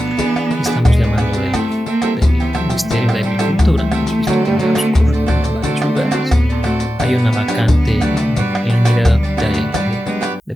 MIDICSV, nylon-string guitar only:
0, 0, Header, 1, 2, 480
1, 0, Start_track
1, 0, Key_signature, 1, "major"
1, 0, Tempo, 682594
1, 1084, Time_signature, 4, 2, 24, 8
1, 7313, End_track
2, 0, Start_track
2, 0, Title_t, "Nylon-string guitar"
2, 0, Program_c, 0, 24
2, 0, Note_on_c, 0, 47, 70
2, 0, Note_on_c, 0, 53, 54
2, 0, Note_on_c, 0, 57, 60
2, 0, Note_on_c, 0, 62, 62
2, 79, Note_off_c, 0, 53, 0
2, 81, Note_off_c, 0, 57, 0
2, 83, Note_off_c, 0, 62, 0
2, 97, Note_off_c, 0, 47, 0
2, 125, Note_on_c, 0, 52, 65
2, 128, Note_on_c, 0, 62, 54
2, 129, Note_on_c, 0, 59, 57
2, 132, Note_on_c, 0, 68, 62
2, 350, Note_off_c, 0, 59, 0
2, 351, Note_off_c, 0, 62, 0
2, 353, Note_off_c, 0, 68, 0
2, 463, Note_on_c, 0, 59, 59
2, 468, Note_on_c, 0, 62, 63
2, 471, Note_on_c, 0, 68, 60
2, 580, Note_off_c, 0, 52, 0
2, 599, Note_on_c, 0, 47, 70
2, 795, Note_off_c, 0, 59, 0
2, 798, Note_off_c, 0, 62, 0
2, 799, Note_off_c, 0, 68, 0
2, 830, Note_on_c, 0, 59, 57
2, 836, Note_on_c, 0, 62, 56
2, 837, Note_on_c, 0, 68, 57
2, 979, Note_off_c, 0, 59, 0
2, 980, Note_off_c, 0, 62, 0
2, 982, Note_off_c, 0, 68, 0
2, 1058, Note_off_c, 0, 47, 0
2, 1082, Note_on_c, 0, 55, 50
2, 1085, Note_on_c, 0, 60, 55
2, 1087, Note_on_c, 0, 64, 58
2, 1308, Note_off_c, 0, 55, 0
2, 1310, Note_off_c, 0, 60, 0
2, 1310, Note_off_c, 0, 64, 0
2, 1427, Note_on_c, 0, 55, 56
2, 1430, Note_on_c, 0, 60, 56
2, 1436, Note_on_c, 0, 64, 63
2, 1569, Note_on_c, 0, 52, 67
2, 1757, Note_off_c, 0, 55, 0
2, 1758, Note_off_c, 0, 60, 0
2, 1762, Note_off_c, 0, 64, 0
2, 1796, Note_on_c, 0, 55, 57
2, 1798, Note_on_c, 0, 60, 55
2, 1801, Note_on_c, 0, 64, 58
2, 1941, Note_off_c, 0, 55, 0
2, 1942, Note_off_c, 0, 60, 0
2, 1943, Note_off_c, 0, 64, 0
2, 2022, Note_off_c, 0, 52, 0
2, 2047, Note_on_c, 0, 45, 67
2, 2047, Note_on_c, 0, 55, 54
2, 2051, Note_on_c, 0, 60, 54
2, 2053, Note_on_c, 0, 64, 63
2, 2367, Note_off_c, 0, 55, 0
2, 2368, Note_off_c, 0, 60, 0
2, 2370, Note_off_c, 0, 64, 0
2, 2381, Note_on_c, 0, 55, 59
2, 2385, Note_on_c, 0, 60, 60
2, 2388, Note_on_c, 0, 64, 65
2, 2502, Note_off_c, 0, 45, 0
2, 2532, Note_on_c, 0, 52, 71
2, 2714, Note_off_c, 0, 55, 0
2, 2716, Note_off_c, 0, 60, 0
2, 2717, Note_off_c, 0, 64, 0
2, 2758, Note_on_c, 0, 55, 58
2, 2759, Note_on_c, 0, 60, 52
2, 2764, Note_on_c, 0, 64, 62
2, 2902, Note_off_c, 0, 55, 0
2, 2902, Note_off_c, 0, 60, 0
2, 2905, Note_off_c, 0, 64, 0
2, 2984, Note_off_c, 0, 52, 0
2, 3003, Note_on_c, 0, 50, 69
2, 3005, Note_on_c, 0, 57, 56
2, 3007, Note_on_c, 0, 60, 55
2, 3012, Note_on_c, 0, 66, 58
2, 3229, Note_off_c, 0, 57, 0
2, 3230, Note_off_c, 0, 60, 0
2, 3233, Note_off_c, 0, 66, 0
2, 3349, Note_on_c, 0, 57, 61
2, 3352, Note_on_c, 0, 60, 62
2, 3356, Note_on_c, 0, 66, 72
2, 3460, Note_off_c, 0, 50, 0
2, 3487, Note_on_c, 0, 45, 68
2, 3678, Note_off_c, 0, 57, 0
2, 3680, Note_off_c, 0, 60, 0
2, 3680, Note_off_c, 0, 66, 0
2, 3717, Note_on_c, 0, 57, 58
2, 3720, Note_on_c, 0, 60, 58
2, 3723, Note_on_c, 0, 66, 59
2, 3862, Note_off_c, 0, 57, 0
2, 3863, Note_off_c, 0, 60, 0
2, 3863, Note_off_c, 0, 66, 0
2, 3942, Note_off_c, 0, 45, 0
2, 3963, Note_on_c, 0, 50, 66
2, 3966, Note_on_c, 0, 57, 55
2, 3967, Note_on_c, 0, 60, 54
2, 3972, Note_on_c, 0, 66, 59
2, 4190, Note_off_c, 0, 57, 0
2, 4191, Note_off_c, 0, 60, 0
2, 4193, Note_off_c, 0, 66, 0
2, 4309, Note_on_c, 0, 57, 62
2, 4313, Note_on_c, 0, 60, 65
2, 4317, Note_on_c, 0, 66, 64
2, 4420, Note_off_c, 0, 50, 0
2, 4447, Note_on_c, 0, 45, 73
2, 4639, Note_off_c, 0, 57, 0
2, 4641, Note_off_c, 0, 60, 0
2, 4642, Note_off_c, 0, 66, 0
2, 4679, Note_on_c, 0, 57, 54
2, 4683, Note_on_c, 0, 60, 56
2, 4684, Note_on_c, 0, 66, 58
2, 4823, Note_off_c, 0, 57, 0
2, 4825, Note_off_c, 0, 60, 0
2, 4826, Note_off_c, 0, 66, 0
2, 4902, Note_off_c, 0, 45, 0
2, 4927, Note_on_c, 0, 43, 69
2, 4930, Note_on_c, 0, 59, 60
2, 4932, Note_on_c, 0, 62, 62
2, 5249, Note_off_c, 0, 59, 0
2, 5250, Note_off_c, 0, 62, 0
2, 5262, Note_on_c, 0, 54, 58
2, 5265, Note_on_c, 0, 59, 62
2, 5269, Note_on_c, 0, 62, 73
2, 5382, Note_off_c, 0, 43, 0
2, 5406, Note_on_c, 0, 50, 69
2, 5596, Note_off_c, 0, 54, 0
2, 5597, Note_off_c, 0, 59, 0
2, 5599, Note_off_c, 0, 62, 0
2, 5633, Note_on_c, 0, 54, 55
2, 5636, Note_on_c, 0, 59, 60
2, 5641, Note_on_c, 0, 62, 62
2, 5781, Note_off_c, 0, 54, 0
2, 5782, Note_off_c, 0, 59, 0
2, 5784, Note_off_c, 0, 62, 0
2, 5862, Note_off_c, 0, 50, 0
2, 5880, Note_on_c, 0, 43, 71
2, 5883, Note_on_c, 0, 59, 54
2, 5886, Note_on_c, 0, 62, 58
2, 6206, Note_off_c, 0, 59, 0
2, 6207, Note_off_c, 0, 62, 0
2, 6218, Note_on_c, 0, 54, 60
2, 6221, Note_on_c, 0, 59, 60
2, 6222, Note_on_c, 0, 62, 69
2, 6339, Note_off_c, 0, 43, 0
2, 6357, Note_on_c, 0, 50, 74
2, 6554, Note_off_c, 0, 54, 0
2, 6555, Note_off_c, 0, 59, 0
2, 6555, Note_off_c, 0, 62, 0
2, 6587, Note_on_c, 0, 54, 55
2, 6589, Note_on_c, 0, 59, 54
2, 6593, Note_on_c, 0, 62, 63
2, 6738, Note_off_c, 0, 54, 0
2, 6739, Note_off_c, 0, 59, 0
2, 6741, Note_off_c, 0, 62, 0
2, 6818, Note_off_c, 0, 50, 0
2, 6839, Note_on_c, 0, 43, 66
2, 7073, Note_on_c, 0, 54, 63
2, 7077, Note_on_c, 0, 59, 56
2, 7078, Note_on_c, 0, 62, 66
2, 7299, Note_off_c, 0, 43, 0
2, 7305, Note_off_c, 0, 54, 0
2, 7307, Note_off_c, 0, 59, 0
2, 7308, Note_off_c, 0, 62, 0
2, 7313, End_track
0, 0, End_of_file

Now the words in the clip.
Estamos llamando del, del Ministerio de Agricultura. Hemos visto que ha dejado su currículum en varios lugares. Hay una vacante en, la unidad de, de, de